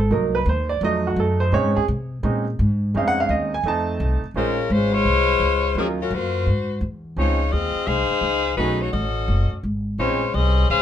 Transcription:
Already playing: upright bass G#1, grand piano A4
0.11 upright bass C2, grand piano F#3 A#3 D#4 A#4
0.35 grand piano B4
0.46 upright bass D#2, grand piano C5
0.69 grand piano D5
0.81 upright bass F2, grand piano F#3 A3 D#4 D#5
1.07 grand piano F#4
1.16 upright bass F#2, grand piano A4
1.40 grand piano C5
1.52 upright bass A#2, grand piano G#3 C4 C#4 D#4 C#5
1.64 upright bass G#2
1.76 upright bass F2, grand piano G#4
1.88 upright bass C3
2.23 upright bass A#2, grand piano G#3 C4 C#4 D#4
2.59 upright bass G#2
2.94 upright bass F2, grand piano G#3 C4 C#4 D#4 F5
3.08 grand piano F#5
3.20 grand piano F5
3.29 upright bass D#2, grand piano D#5
3.54 grand piano G#5
3.63 upright bass F2, grand piano A3 C4 D#4
3.68 grand piano A5
4.00 upright bass C2
4.22 muted upright bass stroke
4.34 upright bass A#1, grand piano G#3 C#4 D#4 F4 C5, saxophone section G#3 C#4 F4 A#4
4.70 upright bass G#1, saxophone section G#3 C#4 F4 C5
4.93 saxophone section G#3 F4 C5 C#5
5.05 upright bass C2
5.39 upright bass C#2
5.75 upright bass D#2, saxophone section F3 A#3 C#4 G#4, grand piano F#3 C#4 D#4 F4 A#4
6.02 saxophone section F#3 C#4 F4 A#4
6.11 upright bass F#2
6.15 saxophone section A#3 F4 F#4 C5
6.47 upright bass G#2
6.81 upright bass E2
7.16 upright bass C#2, grand piano F3 C4 C#4 D#4 G#4, saxophone section G#3 D#4 F4 C#5
7.52 upright bass D#2, saxophone section C4 F4 G#4 D#5
7.75 muted upright bass stroke
7.87 upright bass C2, saxophone section D#4 G#4 C5 F5
8.10 muted upright bass stroke
8.21 upright bass C#2
8.56 upright bass B1, grand piano F#3 A3 C#4 D#4 G#4, saxophone section A3 D#4 F#4 B4
8.79 saxophone section A3 D#4 F#4 C#5
8.92 upright bass A1, saxophone section C#4 F#4 A4 D#5
9.28 upright bass F#1
9.51 muted upright bass stroke
9.63 upright bass G#1
9.98 upright bass A#1, grand piano F3 C4 C#4 D#4 G#4, saxophone section G#3 F4 C5 C#5
10.34 upright bass C2, saxophone section C#4 G#4 C5 D#5
10.70 upright bass C#2, saxophone section C#4 G#4 C5 F5

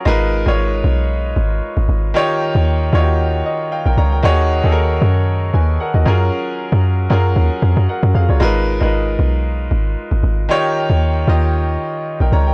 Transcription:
0.05 log drum bass G#1, grand piano G#3 D#4 F4 A#4 B4
0.46 log drum bass G#1, grand piano G#3 D#4 F4 A#4 C#5
0.84 log drum bass B1
1.36 log drum bass G#1
1.77 log drum bass G#1
1.89 log drum bass G#1
2.14 grand piano D#3 D#4 F4 G4 C#5
2.55 log drum bass D#2
2.92 log drum bass D#2, grand piano D#3 D#4 F4 F#4 C#5
3.00 grand piano G4
3.46 grand piano D#5
3.72 grand piano F5 G5
3.86 log drum bass A#1, grand piano A#4 G5
3.97 log drum bass C#2, grand piano C#5 A#5
4.12 grand piano A#4 G5
4.22 log drum bass D#2, grand piano D#3 D#4 F#4 G#4 C#5
4.63 log drum bass D#2, grand piano D#3 D#4 F#4 G#4 A4
4.72 grand piano A#4
5.02 log drum bass F#2
5.54 log drum bass D#2, grand piano B4 G#5
5.80 grand piano A#4 F#5
5.94 log drum bass D#2, grand piano F#4 D#5
6.05 log drum bass F#2, grand piano F#3 C#4 F4 G#4 A#4
6.72 log drum bass F#2
7.10 log drum bass F#2, grand piano F#3 C#4 F4 G#4 A#4
7.36 log drum bass D#2
7.62 log drum bass F2
7.77 log drum bass F#2
7.89 grand piano A#4 F#5
8.03 log drum bass F#2
8.15 log drum bass F2, grand piano G#4 F5
8.29 log drum bass C#2, grand piano F4 C#5
8.40 log drum bass G#1, grand piano G#3 D#4 F4 A#4 B4
8.81 log drum bass G#1, grand piano G#3 D#4 F4 A#4 B4
9.19 log drum bass B1
9.71 log drum bass G#1
10.12 log drum bass G#1
10.23 log drum bass G#1
10.49 grand piano D#3 D#4 F4 G4 C#5
10.90 log drum bass D#2
11.27 log drum bass D#2, grand piano D#3 D#4 F4 G4 D#5
12.20 log drum bass A#1, grand piano A#4 G5
12.32 log drum bass C#2, grand piano C#5 A#5
12.47 grand piano A#4 G5

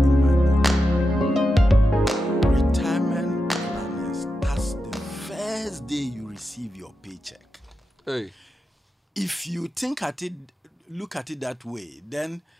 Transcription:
Already playing: fingered electric bass C#2, synth keys F3 G#3 C4 C#4, analog synth pad F3 G#3 C5
0.66 clap
1.21 nylon-string guitar C#5
1.36 nylon-string guitar D#5
1.56 nylon-string guitar F5, kick
1.71 fingered electric bass G#1, nylon-string guitar C#5, kick
1.92 synth keys D#4 G#4, nylon-string guitar A#4
2.07 synth keys C4 F4, clap
2.28 synth keys G#3 C#4
2.41 fingered electric bass C#2, synth keys F3 G#3 A#3 C#4, analog synth pad F3 A#3 F4, kick
3.51 clap
4.42 nylon-string guitar C#5, kick
4.56 synth keys F3 G#3 A#3 C#4, nylon-string guitar C5, kick
4.78 nylon-string guitar A#4
4.92 synth keys D#2 F3 G3 A#3 C4, analog synth pad D#3 C#4 G4, clap
5.01 synth keys C#4
5.63 synth keys C#2 D#3 F#3 A#3 C#4, analog synth pad C#3 G#3 F#4
6.37 clap
6.71 synth keys C#6
6.93 synth keys A#5
7.07 synth keys G#5
7.28 nylon-string guitar D#5, synth keys F#5
7.43 nylon-string guitar C#5, synth keys F5
7.63 nylon-string guitar A#4
7.79 synth keys D#5, clap
7.99 synth keys C4 F4
8.15 synth keys C#4 F#4 C#5
8.35 synth keys F4 A#4

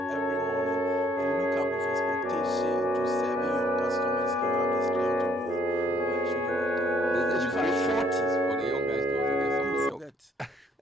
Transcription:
Already playing: french horn C#4, oboe C#5, flute A5
0.11 bassoon F#2, clarinet A4
0.65 french horn C#4, oboe C#5, flute A5
1.17 bassoon F#2, clarinet G#4
1.70 french horn C#4, oboe C#5, flute A5
2.23 bassoon F#2, french horn B3, clarinet F#4, oboe D5, flute G#5
2.81 french horn B3, oboe D5, flute G#5
3.36 bassoon F#2, clarinet B4
3.90 french horn B3, oboe D5, flute G#5
4.41 bassoon F#2, clarinet G#4
4.95 french horn B3, clarinet F#4, oboe D5, flute G#5
5.45 bassoon F2, clarinet G#4
5.97 french horn B3, oboe C#5, flute G#5
6.48 bassoon F2, clarinet B4
7.00 french horn B3, oboe C#5, flute G#5
7.52 bassoon F#2, french horn C#4, clarinet A4, oboe C#5, flute F#5
8.07 french horn C#4, oboe C#5, flute F#5
8.61 bassoon C#2, clarinet G#4
9.17 french horn C#4, oboe C#5, flute F#5
9.73 bassoon C#2, flute C#6

